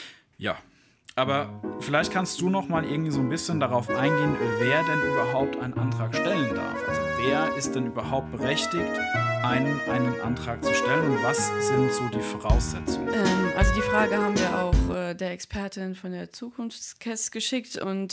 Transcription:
1.25 upright piano G#2
1.63 upright piano G#3 B3 D#4 F#4
2.00 upright piano G#3 B3 D#4 F#4
2.38 upright piano C#3
2.74 upright piano G#3 B3 C#4 E4
3.13 upright piano G#3 B3 C#4 E4
3.51 upright piano G#2
3.88 upright piano G#3 B3 D#4 F#4, accordion C#5
4.01 accordion B4 C#5
4.21 accordion G#4
4.26 upright piano G#3 B3 D#4 F#4
4.40 accordion A#4
4.59 accordion B4
4.64 upright piano C#3
5.01 upright piano B3 C#4 E4 G#4
5.38 upright piano B3 C#4 E4 G#4
5.76 upright piano A#2
6.13 upright piano A#3 C#4 E4 A#4, accordion D#5
6.33 accordion C#5
6.50 upright piano A#3 C#4 E4 A#4, accordion A#4
6.73 accordion B4 C#5
6.80 accordion B4
6.88 upright piano D#2, accordion C#5
7.25 upright piano A#3 C#4 D#4 G4
7.64 upright piano A#3 C#4 D#4 G4
8.02 upright piano D#2
8.39 upright piano A#3 C#4 D#4 G#4, accordion D#5
8.61 accordion E5
8.77 upright piano A#3 C#4 D#4 G#4, accordion D#5
8.98 accordion F#5
9.14 upright piano A#2, accordion E5
9.39 accordion E5
9.49 upright piano A#3 C#4 E4 A#4
9.65 accordion D#5
9.86 upright piano A#3 C#4 E4 A#4, accordion C#5
10.07 accordion A#4
10.24 upright piano D#2
10.62 upright piano A#3 C#4 D#4 G4, accordion C#5
10.83 accordion B4
10.99 upright piano A#3 C#4 D#4 G4, accordion A#4
11.07 accordion G#4
11.14 accordion A#4
11.37 upright piano G#2, accordion G#4
11.74 upright piano G#3 B3 D#4 G#4
12.12 upright piano G#3 B3 D#4 G#4
12.50 upright piano D#2, kick, closed hi-hat
12.87 upright piano A#3 C#4 D#4 F#4, closed hi-hat
13.07 accordion A#4
13.23 upright piano A#3 C#4 D#4 F#4, accordion A#4, snare, closed hi-hat
13.43 accordion C#5
13.59 upright piano G#2, accordion C#5, kick, closed hi-hat
13.78 accordion B4
13.96 upright piano G#3 B3 D#4 F#4, accordion A#4, closed hi-hat
14.17 accordion G#4
14.35 upright piano G#3 B3 D#4 F#4, accordion B4, snare, closed hi-hat
14.73 upright piano F2, kick, closed hi-hat

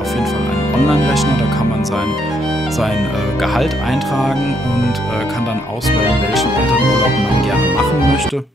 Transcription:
Already playing: viola section G3
0.00 lute D2 F4 B4, cello section D2, double bass section D2, violin section F4 B4, violin G5
0.17 violin G#5
0.27 violin G5
0.51 violin F5
0.76 violin D#5
0.87 violin F5
0.99 violin G5
1.11 violin G#5
1.23 violin G5
1.91 double bass section D#2, lute D#2 D#4 C5, cello section D#2, violin section D#4 C5, violin C6
2.18 violin A#5
2.30 violin G#5
2.42 violin G5
2.66 violin F5
2.87 double bass section C2, cello section C2, viola section G3, lute D#4 C5, violin D#5
3.14 violin D5
3.38 violin C5
3.62 violin D#5
3.83 double bass section G1, lute G2 D#4 C5, cello section G2, violin G#5
4.35 violin section A#3, violin G5
4.61 violin section C4
4.82 lute D4 B4, violin section B4
4.86 violin section D4
5.11 violin section D#4
5.36 violin section F4
5.60 violin section D#4
5.83 double bass section C2, cello section C3, lute C3, viola section D#3, violin D#4, violin section D#4 D#5
5.97 viola section G3, violin section C4
6.07 double bass section C2, lute C3, cello section C3, viola section D#3, violin section D#4 F5, violin F4
6.21 viola section G3, violin section C4
6.32 double bass section C2, cello section C3, lute C3 D#4 G4, viola section D#3, violin section D#4 G5, violin G4
6.44 viola section G3, violin section C4 G#5, violin G#4
6.56 double bass section C2, lute C3, cello section C3, viola section D#3, violin section D#4 A#5, violin A#4
6.70 viola section G3, violin section C4
6.80 double bass section C2, lute C3, cello section C3, viola section D#3, violin section D#4 C6, violin C5
6.94 viola section G3, violin section C4
7.03 double bass section C2, lute C3, cello section C3, viola section D#3, violin section D#4 G5, violin G4
7.16 viola section G3, violin section C4
7.28 double bass section C2, cello section C3, lute C3 D#4 G4, viola section D#3, violin section D#4 G#5, violin G#4
7.41 viola section G3, violin section C4
7.52 double bass section C2, lute C3, cello section C3, viola section D#3, violin section D#4 A#5, violin A#4
7.66 viola section G3, violin section C4
7.76 double bass section D2, lute D2, cello section D2, viola section F3, violin section D4 B5, violin B4
7.90 viola section G3, violin section B3
8.00 lute D2, cello section D2, double bass section D2, viola section F3, violin G4, violin section G5
8.04 violin section D4
8.14 viola section G3, violin section B3 G#5, violin G#4
8.24 lute D2 F4 G4, cello section D2, double bass section D2, viola section F3, violin section D4 G5, violin G4

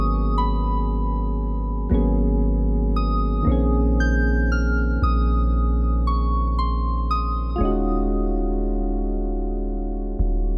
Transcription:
Already playing: 808-style bass G#1, synth keys F#3 A#3 B3 C#4 G#4, synth bell D#6
0.38 synth bell B5
1.90 808-style bass G#1, synth keys F#3 A#3 B3 C#4
1.94 synth keys G#4
2.96 synth bell D#6
3.42 synth keys D#3 A#3
3.47 808-style bass A#1, synth keys C4 C#4
3.52 synth keys G#4
4.00 synth bell G6
4.52 synth bell F6
5.02 808-style bass A#1, synth bell D#6
6.07 synth bell C#6
6.59 synth bell C6
7.11 synth bell D#6
7.56 synth keys G#3 F4
7.61 808-style bass D#1, synth keys C#4 D#4
7.65 synth keys F#4
10.19 808-style bass D#1

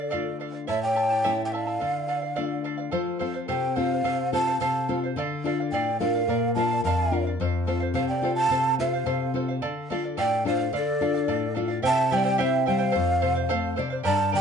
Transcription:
Already playing: nylon-string guitar D3, pan flute A4, quena D5
0.00 charango F5
0.10 nylon-string guitar A3 D4 F4, charango A4 D5 F5
0.40 charango A4 D5 F5
0.52 charango D5 F5
0.67 nylon-string guitar A2, charango E4 A4 C#5 E5 A5, pan flute C#5, quena E5
0.83 pan flute C#5, quena G5
0.95 charango E4 A4 E5 A5
1.10 charango E4 A4 A5
1.24 nylon-string guitar A3 C#4 E4, charango E4 A4 C#5 E5 A5
1.45 pan flute E5, quena G5
1.52 charango E4 A4 E5 A5, pan flute D5, quena F5
1.67 charango E4 A4 A5
1.80 nylon-string guitar D3, charango A4 D5 F5
2.08 charango A4 D5 F5
2.22 charango D5 F5
2.36 nylon-string guitar A3 D4 F4, charango A4 D5 F5
2.64 charango A4 D5 F5
2.77 charango D5 F5
2.91 nylon-string guitar F3, charango A4 C5 F5
3.19 nylon-string guitar C4 F4 A4, charango A4 C5 F5
3.34 charango C5 F5
3.48 nylon-string guitar C3, charango A4 C5 F5, pan flute C5, quena G5
3.75 nylon-string guitar C4 F4 A4, charango A4 C5 F5, pan flute C5, quena F5
3.91 charango C5 F5
4.04 nylon-string guitar C3, charango A4 C5 F5
4.32 nylon-string guitar C4 F4 A4, charango A4 C5 F5, pan flute F5, quena A5
4.47 charango C5 F5
4.61 nylon-string guitar C3, charango A4 C5 F5, pan flute F5, quena A5
4.89 nylon-string guitar C4 F4 A4, charango A4 C5 F5
5.04 charango C5 F5
5.16 nylon-string guitar D3, charango A4 D5 F5
5.44 nylon-string guitar D4 F4 A4, charango A4 D5 F5
5.60 charango D5 F5
5.71 nylon-string guitar A2, charango A4 D5 F5, pan flute D5, quena G5
5.98 nylon-string guitar D4 F4 A4, charango A4 D5, pan flute A#4, quena F5
6.02 charango F5
6.15 charango D5 F5
6.28 nylon-string guitar A#2, charango A#4 D5 F5
6.55 nylon-string guitar D4 F4 A#4, charango A#4 D5 F5, pan flute F5, quena A5
6.71 charango D5 F5
6.84 nylon-string guitar F2, charango A#4 D5 F5, pan flute F5, quena A5
7.11 nylon-string guitar D4 F4 A#4, charango A#4 D5 F5
7.27 charango D5 F5
7.40 nylon-string guitar F2, charango A4 C5 F5
7.67 nylon-string guitar C4 F4 A4, charango A4 C5 F5
7.80 charango C5 F5
7.94 nylon-string guitar C3, charango A4 C5 F5, pan flute C5, quena F5
8.08 pan flute D5, quena G5
8.22 nylon-string guitar C4 F4 A4, charango A4 C5 F5
8.35 charango C5 F5, pan flute F5, quena A5
8.50 nylon-string guitar C3, charango A4 C5 F5
8.78 nylon-string guitar C4 F4 A4, charango A4 C5 F5, pan flute C5, quena F5
8.93 charango C5 F5
9.06 nylon-string guitar C3, charango A4 C5 F5
9.34 nylon-string guitar C4 F4 A4, charango A4 C5 F5
9.48 charango C5 F5
9.62 nylon-string guitar D3, charango A4 D5 F5
9.90 nylon-string guitar D4 F4 A4, charango A4 D5 F5
10.04 charango D5 F5
10.17 nylon-string guitar A2, charango A4 D5 F5, pan flute D5, quena G5
10.45 nylon-string guitar D4 F4 A4, charango A4 D5 F5, pan flute C5, quena F5
10.58 charango D5 F5
10.73 nylon-string guitar D3, charango A4 D5 F5, pan flute A4, quena D5
11.01 nylon-string guitar D4 F4 A4, charango A4 D5 F5
11.14 charango D5 F5
11.28 nylon-string guitar A2, charango A4 D5 F5
11.55 nylon-string guitar D4 F4 A4, charango A4 D5 F5
11.68 charango D5 F5
11.82 nylon-string guitar C3, charango E4 G4 C5 E5 G5, quena A5
11.86 pan flute E5
12.11 nylon-string guitar G3, charango E4 C5 E5 G5, pan flute D5, quena G5
12.24 charango E4 C5 G5
12.38 nylon-string guitar C4, charango E4 G4 C5 E5 G5, pan flute C5, quena E5
12.66 nylon-string guitar G3, charango E4 C5 E5 G5, pan flute C5, quena F5
12.78 charango E4 C5 G5
12.92 charango A4 C5 F5
12.96 nylon-string guitar F2
13.21 nylon-string guitar C3, charango A4 C5 F5
13.35 charango C5 F5
13.49 nylon-string guitar A3 F5, charango A4 C5 F5
13.76 nylon-string guitar C3 D5, charango A4 C5 F5
13.90 charango C5 F5
14.03 nylon-string guitar G2, charango G4 A#4 D5 G5 A#5, pan flute D5, quena A5
14.32 nylon-string guitar D3, charango A#4 D5 G5 A#5, pan flute D5, quena G5

